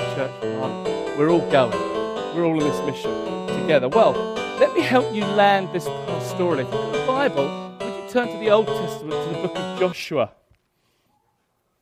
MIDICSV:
0, 0, Header, 1, 2, 480
1, 0, Start_track
1, 0, Key_signature, 1, "major"
1, 0, Tempo, 881057
1, 1421, Time_signature, 3, 2, 24, 8
1, 2378, Tempo, 864553
1, 5465, End_track
2, 0, Start_track
2, 0, Title_t, "Harpsichord"
2, 0, Program_c, 0, 6
2, 0, Note_on_c, 0, 47, 80
2, 0, Note_on_c, 0, 55, 95
2, 0, Note_on_c, 0, 71, 83
2, 0, Note_on_c, 0, 74, 76
2, 135, Note_off_c, 0, 47, 0
2, 229, Note_on_c, 0, 45, 70
2, 335, Note_off_c, 0, 55, 0
2, 344, Note_on_c, 0, 54, 81
2, 375, Note_off_c, 0, 45, 0
2, 452, Note_off_c, 0, 71, 0
2, 459, Note_off_c, 0, 54, 0
2, 464, Note_on_c, 0, 43, 74
2, 466, Note_on_c, 0, 52, 86
2, 466, Note_on_c, 0, 69, 77
2, 580, Note_off_c, 0, 69, 0
2, 581, Note_on_c, 0, 67, 69
2, 612, Note_off_c, 0, 43, 0
2, 698, Note_off_c, 0, 67, 0
2, 702, Note_on_c, 0, 42, 70
2, 705, Note_on_c, 0, 69, 70
2, 813, Note_off_c, 0, 52, 0
2, 819, Note_off_c, 0, 69, 0
2, 821, Note_on_c, 0, 54, 78
2, 821, Note_on_c, 0, 71, 76
2, 851, Note_off_c, 0, 42, 0
2, 925, Note_off_c, 0, 74, 0
2, 937, Note_off_c, 0, 71, 0
2, 938, Note_off_c, 0, 54, 0
2, 938, Note_on_c, 0, 55, 89
2, 938, Note_on_c, 0, 76, 79
2, 939, Note_on_c, 0, 40, 77
2, 939, Note_on_c, 0, 72, 78
2, 1056, Note_off_c, 0, 55, 0
2, 1061, Note_on_c, 0, 57, 82
2, 1088, Note_off_c, 0, 40, 0
2, 1177, Note_on_c, 0, 43, 68
2, 1178, Note_off_c, 0, 57, 0
2, 1180, Note_on_c, 0, 59, 79
2, 1327, Note_off_c, 0, 43, 0
2, 1329, Note_off_c, 0, 59, 0
2, 1405, Note_off_c, 0, 76, 0
2, 1406, Note_off_c, 0, 72, 0
2, 1417, Note_on_c, 0, 69, 85
2, 1418, Note_on_c, 0, 42, 77
2, 1418, Note_on_c, 0, 60, 95
2, 1418, Note_on_c, 0, 81, 80
2, 1568, Note_off_c, 0, 42, 0
2, 1568, Note_off_c, 0, 60, 0
2, 1658, Note_on_c, 0, 40, 67
2, 1659, Note_on_c, 0, 57, 89
2, 1777, Note_off_c, 0, 57, 0
2, 1777, Note_on_c, 0, 54, 89
2, 1808, Note_off_c, 0, 40, 0
2, 1885, Note_off_c, 0, 69, 0
2, 1891, Note_off_c, 0, 54, 0
2, 1896, Note_on_c, 0, 38, 78
2, 1897, Note_on_c, 0, 54, 90
2, 1898, Note_on_c, 0, 71, 78
2, 2047, Note_off_c, 0, 38, 0
2, 2047, Note_off_c, 0, 54, 0
2, 2048, Note_off_c, 0, 71, 0
2, 2136, Note_on_c, 0, 42, 73
2, 2136, Note_on_c, 0, 55, 86
2, 2137, Note_on_c, 0, 72, 71
2, 2254, Note_off_c, 0, 55, 0
2, 2260, Note_on_c, 0, 57, 96
2, 2285, Note_off_c, 0, 42, 0
2, 2286, Note_off_c, 0, 72, 0
2, 2356, Note_off_c, 0, 81, 0
2, 2375, Note_off_c, 0, 57, 0
2, 2376, Note_on_c, 0, 43, 75
2, 2377, Note_on_c, 0, 74, 81
2, 2378, Note_on_c, 0, 59, 94
2, 2378, Note_on_c, 0, 79, 86
2, 2495, Note_off_c, 0, 74, 0
2, 2495, Note_on_c, 0, 72, 74
2, 2527, Note_off_c, 0, 43, 0
2, 2614, Note_off_c, 0, 72, 0
2, 2615, Note_on_c, 0, 47, 74
2, 2616, Note_on_c, 0, 71, 75
2, 2732, Note_on_c, 0, 69, 76
2, 2734, Note_off_c, 0, 71, 0
2, 2765, Note_off_c, 0, 47, 0
2, 2844, Note_off_c, 0, 79, 0
2, 2845, Note_off_c, 0, 59, 0
2, 2849, Note_on_c, 0, 57, 92
2, 2850, Note_on_c, 0, 50, 107
2, 2851, Note_on_c, 0, 78, 91
2, 2852, Note_off_c, 0, 69, 0
2, 3201, Note_off_c, 0, 50, 0
2, 3208, Note_on_c, 0, 49, 95
2, 3316, Note_off_c, 0, 57, 0
2, 3328, Note_off_c, 0, 49, 0
2, 3330, Note_on_c, 0, 55, 79
2, 3331, Note_on_c, 0, 47, 102
2, 3448, Note_off_c, 0, 55, 0
2, 3450, Note_on_c, 0, 54, 79
2, 3568, Note_off_c, 0, 54, 0
2, 3569, Note_on_c, 0, 55, 73
2, 3680, Note_off_c, 0, 47, 0
2, 3686, Note_on_c, 0, 57, 82
2, 3687, Note_off_c, 0, 55, 0
2, 3687, Note_on_c, 0, 49, 96
2, 3786, Note_off_c, 0, 78, 0
2, 3805, Note_on_c, 0, 50, 102
2, 3806, Note_off_c, 0, 49, 0
2, 3806, Note_off_c, 0, 57, 0
2, 3806, Note_on_c, 0, 59, 84
2, 3806, Note_on_c, 0, 79, 84
2, 3925, Note_off_c, 0, 50, 0
2, 3929, Note_on_c, 0, 52, 95
2, 3956, Note_off_c, 0, 79, 0
2, 4046, Note_off_c, 0, 52, 0
2, 4048, Note_on_c, 0, 74, 80
2, 4049, Note_on_c, 0, 54, 94
2, 4197, Note_off_c, 0, 74, 0
2, 4198, Note_off_c, 0, 54, 0
2, 4273, Note_off_c, 0, 59, 0
2, 4288, Note_on_c, 0, 55, 107
2, 4288, Note_on_c, 0, 76, 88
2, 4437, Note_off_c, 0, 55, 0
2, 4527, Note_on_c, 0, 52, 90
2, 4644, Note_off_c, 0, 52, 0
2, 4650, Note_on_c, 0, 49, 90
2, 4764, Note_off_c, 0, 49, 0
2, 4771, Note_on_c, 0, 49, 99
2, 4771, Note_on_c, 0, 57, 78
2, 4920, Note_off_c, 0, 57, 0
2, 4921, Note_off_c, 0, 49, 0
2, 5013, Note_on_c, 0, 59, 76
2, 5014, Note_on_c, 0, 50, 94
2, 5131, Note_off_c, 0, 50, 0
2, 5140, Note_on_c, 0, 52, 92
2, 5164, Note_off_c, 0, 59, 0
2, 5233, Note_off_c, 0, 76, 0
2, 5256, Note_off_c, 0, 52, 0
2, 5259, Note_on_c, 0, 54, 97
2, 5260, Note_on_c, 0, 78, 79
2, 5261, Note_on_c, 0, 61, 82
2, 5378, Note_off_c, 0, 61, 0
2, 5379, Note_on_c, 0, 59, 76
2, 5465, Note_off_c, 0, 54, 0
2, 5465, Note_off_c, 0, 59, 0
2, 5465, Note_off_c, 0, 78, 0
2, 5465, End_track
0, 0, End_of_file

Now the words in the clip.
church plant, we're all going. We're all on this mission together. Well, let me help you land this pastorally. If you've got a Bible, would you turn to the Old Testament, to the book of Joshua?